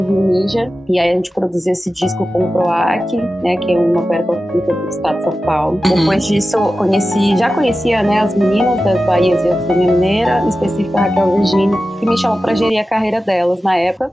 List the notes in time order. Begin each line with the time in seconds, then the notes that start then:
Already playing: C#3 G#3 C#4 D#5
0.08 G#2 C#5
0.49 C#2
2.02 A2 F#5
2.40 E3 A3 C#4 E5
2.60 G#5
2.79 E3 A3 C#4 F#5
3.00 E5
3.18 F#2 D#5
3.57 F#3 A3 C#4 C#5
3.75 D#5
3.94 F#3 A3 C#4 C#5
4.13 E5
4.32 G#2 D#5
4.49 C#5
4.70 D#3 G#3 C4 C5
4.87 C#5
5.07 D#3 G#3 C4 D#5
5.24 E5
5.43 D#2 D#5
5.83 D#3 G#3 C4 G#5
6.22 D#3 G#3 C4
6.57 G#2 G#5
6.93 F#3 G#3 C4 F#5
7.11 A5
7.31 F#3 G#3 C4 G#5
7.49 F#5
7.67 D#2 E5
8.04 F#3 G#3 C4 D#5
8.22 E5
8.41 F#3 G#3 C4 D#5
8.60 F#5
8.78 A2 E5
8.95 D#5
9.13 E3 G#3 C#4 C#5
9.32 D#5
9.51 E3 G#3 C#4 E5
9.70 F#5
9.88 E2 E5
10.25 E3 G#3 C#4 A5
10.63 E3 G#3 C#4
10.97 F#2 F#5
11.16 A5
11.36 D#3 F#3 D#4
11.53 B5
11.72 D#3 F#3 D#4 C#6
12.07 F#2 D#6
12.45 D#3 F#3 D#4
12.62 C#6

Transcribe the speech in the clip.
Rio Níger. E aí a gente produziu esse disco com o PROAC, né, que é uma verba pública aqui do estado de São Paulo. Uhum. Depois disso, conheci, já conhecia, né, as meninas das Bahias e a Cozinha Mineira, em específico a Raquel Virgínia, que me chamou para gerir a carreira delas na época.